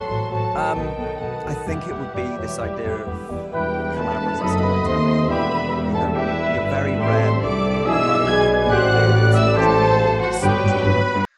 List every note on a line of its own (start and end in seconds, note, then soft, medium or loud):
0.00 0.28 F#3 soft
0.00 0.28 A4 soft
0.00 0.31 C6 medium
0.09 0.17 A1 soft
0.09 0.17 A2 soft
0.09 0.31 F#3 soft
0.09 0.30 F#4 soft
0.09 0.30 A4 soft
0.09 0.30 C5 soft
0.30 0.38 A1 soft
0.30 0.39 A2 soft
0.30 0.77 F#3 soft
0.30 0.52 F#3 soft
0.30 0.52 F#4 soft
0.30 0.74 A4 soft
0.30 0.53 A4 soft
0.30 0.53 C5 soft
0.30 0.75 A5 medium
0.53 0.61 A1 soft
0.53 0.61 A2 soft
0.53 0.74 F#3 soft
0.53 0.75 F#4 soft
0.53 0.75 A4 soft
0.53 0.75 C5 soft
0.75 0.83 B1 soft
0.75 0.84 B2 soft
0.75 1.20 D#3 soft
0.75 0.96 F#3 soft
0.75 0.97 D#4 soft
0.75 1.20 A4 soft
0.75 0.97 A4 soft
0.75 0.97 B4 soft
0.75 1.21 G5 medium
0.97 1.05 B1 soft
0.97 1.06 B2 soft
0.97 1.19 F#3 soft
0.97 1.19 D#4 soft
0.97 1.20 A4 soft
0.97 1.19 B4 soft
1.20 1.29 B1 soft
1.20 1.29 B2 soft
1.20 1.69 D#3 soft
1.20 1.42 F#3 soft
1.20 1.42 D#4 soft
1.20 1.69 A4 soft
1.20 1.44 A4 soft
1.20 1.43 B4 soft
1.20 1.65 F#5 medium
1.43 1.53 B1 soft
1.43 1.52 B2 soft
1.43 1.67 F#3 soft
1.43 1.67 D#4 soft
1.43 1.67 A4 soft
1.43 1.66 B4 soft
1.66 1.76 E1 soft
1.66 1.75 E2 soft
1.66 2.14 E3 soft
1.66 1.89 G3 soft
1.66 1.90 E4 soft
1.66 1.90 G4 soft
1.66 2.13 G4 soft
1.66 1.90 B4 soft
1.66 2.13 F#5 medium
1.90 2.00 E1 soft
1.90 1.99 E2 soft
1.90 2.14 G3 soft
1.90 2.13 E4 soft
1.90 2.13 G4 soft
1.90 2.13 B4 soft
2.14 2.23 E1 soft
2.14 2.22 E2 soft
2.14 2.37 G3 soft
2.14 2.38 G3 soft
2.14 2.38 E4 soft
2.14 3.28 G4 soft
2.14 2.36 G4 soft
2.14 2.37 B4 soft
2.14 3.07 E5 soft
2.38 2.47 E1 soft
2.38 2.46 E2 soft
2.38 2.63 F#3 soft
2.38 2.60 G3 soft
2.38 2.60 E4 soft
2.38 2.59 G4 soft
2.38 2.59 B4 soft
2.60 2.70 E1 soft
2.60 2.69 E2 soft
2.60 2.84 G3 soft
2.60 2.84 E4 soft
2.60 2.82 G4 soft
2.60 2.81 B4 soft
2.83 2.92 E1 soft
2.83 2.92 E2 soft
2.83 3.07 G3 soft
2.83 2.95 A3 soft
2.83 3.07 E4 soft
2.83 3.05 G4 soft
2.83 3.06 B4 soft
3.06 3.15 E1 soft
3.06 3.15 E2 soft
3.06 3.30 G3 soft
3.06 3.32 B3 soft
3.06 3.31 E4 soft
3.06 3.28 G4 soft
3.06 3.28 B4 soft
3.29 3.39 E1 soft
3.29 3.38 E2 soft
3.29 3.52 G3 soft
3.29 3.54 G3 soft
3.29 3.54 E4 soft
3.29 3.52 G4 soft
3.29 3.53 B4 soft
3.52 4.43 E1 medium
3.52 4.38 E1 medium
3.52 4.38 E2 medium
3.52 4.42 E3 medium
3.52 3.69 E3 medium
3.52 3.94 G3 medium
3.52 3.69 E4 medium
3.52 3.95 G4 medium
3.52 4.43 B4 medium
3.52 3.69 B4 medium
3.52 3.94 G5 medium
3.52 3.95 G5 medium
3.96 4.41 A3 medium
3.96 4.41 A4 medium
3.96 4.41 A5 medium
4.40 4.85 F#1 medium
4.40 4.86 F#1 medium
4.40 4.86 F#2 medium
4.40 4.57 F#3 medium
4.40 5.30 A3 medium
4.40 4.85 B3 medium
4.40 4.57 D#4 medium
4.40 4.57 A4 medium
4.40 4.85 B4 medium
4.40 5.30 D#5 medium
4.40 5.25 D#5 medium
4.40 4.85 B5 medium
4.40 4.87 B5 medium
4.85 5.28 D#2 medium
4.85 5.31 D#2 medium
4.85 5.29 C4 medium
4.85 5.30 C5 medium
4.85 5.29 C6 medium
4.85 5.31 C6 medium
5.29 6.58 E1 medium
5.29 6.57 E1 medium
5.29 6.58 E2 medium
5.29 5.45 E3 medium
5.29 7.86 G3 medium
5.29 5.93 B3 medium
5.29 5.44 E4 medium
5.29 5.45 G4 medium
5.29 5.93 B4 medium
5.29 7.88 E5 medium
5.29 5.72 E5 medium
5.29 5.92 B5 medium
5.29 5.93 B5 medium
5.72 6.15 G4 medium
5.93 6.15 A3 medium
5.93 6.02 A4 medium
5.93 6.01 A5 medium
5.93 6.17 A5 medium
6.14 6.30 E3 medium
6.14 6.78 E3 medium
6.14 6.30 E4 medium
6.14 6.78 E4 medium
6.14 6.30 G4 medium
6.14 6.99 B4 medium
6.14 6.78 E5 medium
6.14 6.80 E5 medium
6.58 7.02 G1 medium
6.58 7.00 G1 medium
6.58 7.00 G2 medium
7.00 7.43 A1 medium
7.00 7.43 A2 medium
7.00 7.16 E3 medium
7.00 7.40 C4 medium
7.00 7.16 E4 medium
7.00 7.16 G4 medium
7.00 7.42 A4 medium
7.00 7.41 C5 medium
7.00 7.40 C6 medium
7.42 7.86 C2 medium
7.42 7.88 C2 medium
7.42 7.86 C3 medium
7.42 7.86 D4 medium
7.42 7.85 A4 medium
7.42 7.87 D5 medium
7.42 7.87 D6 medium
7.42 7.86 D6 medium
7.85 8.72 B1 medium
7.85 8.71 B1 medium
7.85 8.70 B2 medium
7.85 8.01 E3 medium
7.85 8.72 G#3 medium
7.85 8.01 D4 medium
7.85 8.27 E4 medium
7.85 8.28 G#4 medium
7.85 8.02 G#4 medium
7.85 9.58 D5 medium
7.85 8.29 E5 medium
7.85 8.29 E6 medium
7.85 8.28 E6 loud
8.27 8.69 G#4 medium
8.27 8.70 B4 medium
8.27 8.71 G#5 medium
8.27 8.69 G#6 medium
8.27 8.70 G#6 loud
8.69 10.24 A1 medium
8.69 10.42 A1 medium
8.69 10.42 A2 medium
8.69 8.86 E3 medium
8.69 10.14 G3 medium
8.69 8.86 C4 medium
8.69 9.34 F#4 loud
8.69 8.86 G4 medium
8.69 9.12 C5 medium
8.69 9.35 F#5 loud
8.69 9.33 F#6 medium
8.69 9.33 F#6 loud
9.12 9.55 D5 medium
9.34 9.56 E4 medium
9.34 9.42 E5 medium
9.34 9.40 E6 medium
9.34 9.56 E6 loud
9.55 9.72 E3 medium
9.55 10.21 A3 loud
9.55 9.72 C4 medium
9.55 9.71 G4 medium
9.55 10.18 A4 loud
9.55 10.41 C5 medium
9.55 10.14 C5 medium
9.55 10.19 A5 loud
9.55 10.21 A5 loud
10.19 10.42 F#3 medium
10.19 10.41 F#4 medium
10.19 10.41 F#5 medium
10.19 10.41 F#5 loud
10.41 10.46 G1 loud
10.41 10.46 G1 medium
10.41 10.46 G2 medium
10.41 10.57 D3 medium
10.41 11.25 F#3 medium
10.41 10.84 G3 medium
10.41 10.57 B3 medium
10.41 10.83 G4 medium
10.41 10.57 G4 medium
10.41 11.24 B4 loud
10.41 11.25 B4 medium
10.41 10.83 G5 loud
10.41 10.83 G5 medium
10.63 10.67 G1 medium
10.63 10.67 G2 medium
10.73 10.78 G2 medium
10.84 10.88 G1 loud
10.84 10.88 G2 medium
10.84 11.25 B3 medium
10.84 11.25 B4 loud
10.84 11.25 B5 loud
10.95 10.99 G2 medium
11.15 11.19 G2 loud